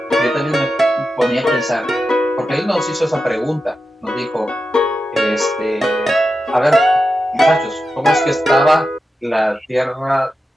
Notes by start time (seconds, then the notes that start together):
Already playing: F#4
0.10 E4 F#4 A#4 C#5 D#5
0.51 E4 F#4 C#5
0.55 A#4
0.79 C#5 E5
1.21 B4 D#5
1.44 E4 F#4 A#4 C#5
1.48 A#4
1.83 E4 F#4 C#5
1.89 F#4 B4
2.09 D#4 F#4 B4 C#5
2.49 D#4 F#4 C#5
2.75 D#4 F#4 B4 C#5
3.15 D#4 F#4 C#5
4.07 D#4 F#4 B4 C#5
4.48 D#4 F#4 C#5
4.74 F#4 G#4 A#4 C#5
5.16 A#4 C#5
5.40 F#4 G#4 A#4 C#5
5.81 F#4 G#4 B4 C#5 D#5
6.06 C#5 E5
6.47 F#4 G#4 C#5 D#5
6.72 F#4 G#4 A#4 C#5 F#5
7.39 E4 G#4 B4 E5 G#5
7.91 F#5
8.04 E4 G#4 B4 E5
8.46 E4 G#4 B4 E5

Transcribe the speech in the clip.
yo también me ponía a pensar, porque él nos hizo esa pregunta, nos dijo, este, a ver, muchachos, ¿cómo es que estaba la tierra